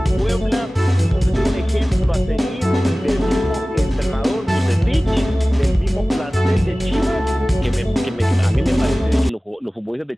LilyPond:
<<
  \new Staff \with { instrumentName = "Brass ensemble" } { \time 4/4 \key fis \minor \tempo 4 = 129 r4. <e' fis' a'>16 r4 <e' fis' a'>16 r4 | r4. <e' fis' a'>16 r4 <e' fis' a'>4 <e' fis' a'>16 | r4. <e' fis' a'>16 r4 <e' fis' a'>16 r4 | r4. <e' fis' a'>16 r4 <e' fis' a'>4 <e' fis' a'>16 |
r4. <e' fis' a'>16 r4 <e' fis' a'>16 r4 | }
  \new Staff \with { instrumentName = "Tonewheel organ" } { \clef bass \time 4/4 \key fis \minor fis16 r16 fis16 a16 b16 r8 b16 e16 fis8 a4 r16 | fis16 r16 fis16 a16 b16 r8 b16 e16 fis8 a4 r16 | fis16 r16 fis16 a16 b16 r8 b16 e16 fis8 a4 r16 | fis16 r16 fis16 a16 b16 r8 b16 e16 fis8 a4 r16 |
fis16 r16 fis16 a16 b16 r8 b16 e16 fis8 a4 r16 | }
  \new Staff \with { instrumentName = "Detuned saw bass" } { \clef bass \time 4/4 \key fis \minor fis,,8. fis,,16 r8 fis,8. r16 fis,,8. cis,8. | fis,,8. fis,,16 r8 fis,8. r16 fis,,8. cis,16 r8 | fis,,8. fis,,16 r8 fis,8. r16 fis,,8. cis,8. | fis,,8. fis,,16 r8 fis,8. r16 fis,,8. cis,8. |
fis,,8. fis,,16 r8 fis,8. r16 fis,,8. cis,8. | }
  \new DrumStaff \with { instrumentName = "Drums" } \drummode { \time 4/4 <hh bd>16 sn16 hh8 <hh sn>8 hho16 sn16 hh16 bd16 <hh bd>16 sn16 <hh sn>8 hh16 sn16 | <hh bd>16 bd16 hh8 <hh sn>8 hh16 sn16 <hh sn>8 <hh sn>16 sn16 <hh sn>8 hh8 | <hh bd>16 sn16 hh8 <hh sn>8 hho16 sn16 hh16 bd16 <hh bd>16 sn16 <hh sn>8 hh16 sn16 | <hh bd>16 bd16 hh8 <hh sn>8 hh16 sn16 <hh bd>8 hh16 sn16 <hh sn>8 hh8 |
<hh bd>16 sn16 hh8 <hh sn>8 hho16 sn16 hh16 bd16 <hh sn>32 <hh sn>32 <hh sn>32 <hh sn>32 <hh sn>8 <hh sn>32 <hh sn>32 <hh sn>16 | }
>>